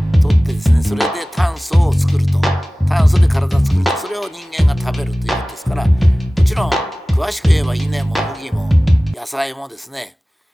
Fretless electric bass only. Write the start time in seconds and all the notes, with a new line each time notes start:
Already playing: G#1
0.66 D#2
0.85 G#2
1.73 F#1
2.80 F#1
3.52 C#2
3.71 F#2
4.59 B1
5.66 B1
6.38 B1
6.57 B1
7.45 G#1
8.52 G#1